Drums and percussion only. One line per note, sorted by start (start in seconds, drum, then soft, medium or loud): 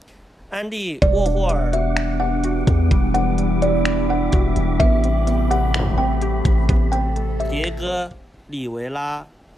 1.02 kick loud
1.02 closed hi-hat medium
1.26 closed hi-hat medium
1.49 closed hi-hat medium
1.73 closed hi-hat medium
1.97 finger snap loud
1.97 closed hi-hat medium
2.44 closed hi-hat medium
2.67 kick medium
2.67 closed hi-hat medium
2.91 kick loud
2.91 closed hi-hat medium
3.15 closed hi-hat medium
3.38 closed hi-hat medium
3.62 closed hi-hat medium
3.85 finger snap loud
3.85 closed hi-hat medium
4.32 kick loud
4.32 closed hi-hat medium
4.56 closed hi-hat medium
4.80 kick loud
4.80 closed hi-hat medium
5.04 closed hi-hat medium
5.27 closed hi-hat medium
5.51 closed hi-hat medium
5.74 finger snap loud
5.74 closed hi-hat medium
6.22 closed hi-hat medium
6.45 kick medium
6.45 closed hi-hat medium
6.69 kick loud
6.69 closed hi-hat medium
6.93 closed hi-hat medium
7.16 closed hi-hat medium
7.40 closed hi-hat medium
7.64 finger snap loud
7.64 closed hi-hat medium
8.11 kick loud
8.11 closed hi-hat medium
8.34 kick medium
8.34 closed hi-hat medium
8.42 closed hi-hat medium
8.50 closed hi-hat medium